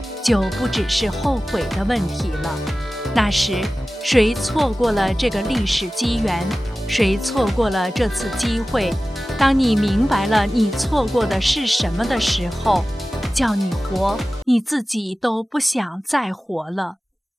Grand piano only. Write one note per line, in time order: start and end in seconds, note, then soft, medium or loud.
0.28 0.48 G3 loud
0.28 0.48 D4 medium
0.28 0.48 F#4 medium
0.28 0.48 G4 medium
0.28 0.48 B4 medium
0.28 0.48 D5 loud
0.52 0.98 G3 medium
0.52 0.98 D4 medium
0.52 0.98 F#4 medium
0.52 0.98 G4 medium
0.52 0.98 B4 medium
0.52 0.98 D5 loud
1.13 1.22 E3 medium
1.13 1.22 D4 medium
1.13 1.22 E4 medium
1.13 1.22 G4 medium
1.13 1.22 B4 medium
1.13 1.22 E5 loud
1.24 1.58 E3 medium
1.24 1.58 D4 medium
1.24 1.58 E4 medium
1.24 1.58 G4 medium
1.24 1.58 B4 medium
1.24 1.58 D5 medium
1.61 1.73 E3 loud
1.61 1.73 D4 medium
1.61 1.73 E4 medium
1.61 1.73 G4 medium
1.61 1.73 B4 medium
1.61 1.73 D5 loud
2.20 2.40 D3 loud
2.20 2.40 D4 medium
2.20 2.40 F#4 medium
2.20 2.40 A4 medium
2.20 2.40 C5 medium
2.20 2.40 D5 loud
2.44 3.02 D3 medium
2.44 3.02 D4 medium
2.44 3.02 F#4 medium
2.44 3.02 A4 medium
2.44 3.02 C5 medium
2.44 3.02 D5 loud
3.05 3.14 D4 medium
3.05 3.14 F#4 medium
3.05 3.14 A4 medium
3.05 3.14 C5 medium
3.05 3.14 E5 loud
3.16 3.50 C3 medium
3.16 3.50 E4 medium
3.16 3.50 G4 medium
3.16 3.50 B4 medium
3.16 3.50 C5 medium
3.16 3.50 E5 medium
3.53 3.65 C3 loud
3.53 3.65 E4 medium
3.53 3.65 G4 medium
3.53 3.65 B4 medium
3.53 3.65 C5 medium
3.53 3.65 E5 loud
4.12 4.32 G3 medium
4.12 4.32 D4 medium
4.12 4.32 F#4 medium
4.12 4.32 G4 medium
4.12 4.32 B4 medium
4.12 4.32 D5 loud
4.36 4.82 G3 medium
4.36 4.82 D4 medium
4.36 4.82 F#4 medium
4.36 4.82 G4 medium
4.36 4.82 B4 medium
4.36 4.82 D5 loud
4.97 5.06 E3 loud
4.97 5.06 D4 medium
4.97 5.06 E4 medium
4.97 5.06 G4 medium
4.97 5.06 B4 medium
4.97 5.06 E5 loud
5.08 5.42 E3 medium
5.08 5.42 D4 medium
5.08 5.42 E4 medium
5.08 5.42 G4 medium
5.08 5.42 B4 medium
5.08 5.42 D5 medium
5.45 5.57 E3 loud
5.45 5.57 D4 medium
5.45 5.57 E4 medium
5.45 5.57 G4 medium
5.45 5.57 B4 medium
5.45 5.57 D5 loud
6.04 6.25 D3 loud
6.04 6.24 D4 medium
6.04 6.24 F#4 medium
6.04 6.24 A4 medium
6.04 6.25 C5 medium
6.04 6.24 D5 loud
6.41 6.61 D3 medium
6.41 6.61 D4 medium
6.41 6.61 F#4 medium
6.41 6.61 A4 medium
6.41 6.61 C5 medium
6.41 6.61 D5 loud
7.00 7.34 C3 medium
7.00 7.34 E4 medium
7.00 7.34 G4 medium
7.00 7.34 B4 medium
7.00 7.34 C5 medium
7.00 7.34 E5 medium
7.37 7.49 C3 loud
7.37 7.49 E4 medium
7.37 7.49 G4 medium
7.37 7.49 B4 medium
7.37 7.49 C5 medium
7.37 7.49 E5 loud
7.96 8.16 G3 medium
7.96 8.16 D4 medium
7.96 8.16 F#4 medium
7.96 8.16 G4 medium
7.96 8.16 B4 medium
7.96 8.16 D5 loud
8.20 8.66 G3 medium
8.20 8.66 D4 medium
8.20 8.66 F#4 medium
8.20 8.66 G4 medium
8.20 8.66 B4 medium
8.20 8.66 D5 loud
8.81 8.90 E3 loud
8.81 8.90 D4 medium
8.81 8.90 E4 medium
8.81 8.90 G4 medium
8.81 8.90 B4 medium
8.81 8.90 E5 loud
8.92 9.26 E3 medium
8.92 9.26 D4 medium
8.92 9.26 E4 medium
8.92 9.26 G4 medium
8.92 9.26 B4 medium
8.92 9.26 D5 medium
9.29 9.41 E3 loud
9.29 9.41 D4 medium
9.29 9.41 E4 medium
9.29 9.41 G4 medium
9.29 9.41 B4 medium
9.29 9.41 D5 loud
9.88 10.08 D3 loud
9.88 10.08 D4 medium
9.88 10.08 F#4 medium
9.88 10.08 A4 medium
9.88 10.08 C5 medium
9.88 10.08 D5 loud
10.12 10.70 D3 loud
10.12 10.70 D4 medium
10.12 10.70 F#4 medium
10.12 10.70 A4 medium
10.12 10.70 C5 medium
10.12 10.70 D5 loud
10.73 10.82 D4 loud
10.73 10.82 F#4 medium
10.73 10.82 A4 medium
10.73 10.82 C5 medium
10.73 10.82 E5 loud
10.84 11.18 C3 medium
10.84 11.18 E4 medium
10.84 11.18 G4 medium
10.84 11.18 B4 medium
10.84 11.18 C5 medium
10.84 11.18 E5 medium
11.21 11.33 C3 loud
11.21 11.33 E4 medium
11.21 11.33 G4 medium
11.21 11.33 B4 medium
11.21 11.33 C5 medium
11.21 11.33 E5 loud
11.80 12.01 G3 loud
11.80 12.00 D4 medium
11.80 12.00 F#4 medium
11.80 12.00 G4 medium
11.80 12.00 B4 medium
11.80 12.00 D5 loud
12.04 12.50 G3 medium
12.04 12.50 D4 medium
12.04 12.50 F#4 medium
12.04 12.50 G4 medium
12.04 12.50 B4 medium
12.04 12.50 D5 loud
12.65 12.74 E3 loud
12.65 12.74 D4 medium
12.65 12.74 E4 medium
12.65 12.74 G4 medium
12.65 12.74 B4 medium
12.65 12.74 E5 loud
12.76 13.10 E3 medium
12.76 13.10 D4 medium
12.76 13.10 E4 medium
12.76 13.10 G4 medium
12.76 13.10 B4 medium
12.76 13.10 D5 medium
13.13 13.25 E3 loud
13.13 13.25 D4 medium
13.13 13.25 E4 medium
13.13 13.25 G4 medium
13.13 13.25 B4 medium
13.13 13.25 D5 loud
13.72 13.92 D3 loud
13.72 13.92 D4 medium
13.72 13.92 F#4 medium
13.72 13.92 A4 medium
13.72 13.92 C5 medium
13.72 13.92 D5 loud
14.09 14.29 D3 medium
14.09 14.29 D4 medium
14.09 14.29 F#4 medium
14.09 14.29 A4 medium
14.09 14.29 C5 medium
14.09 14.29 D5 loud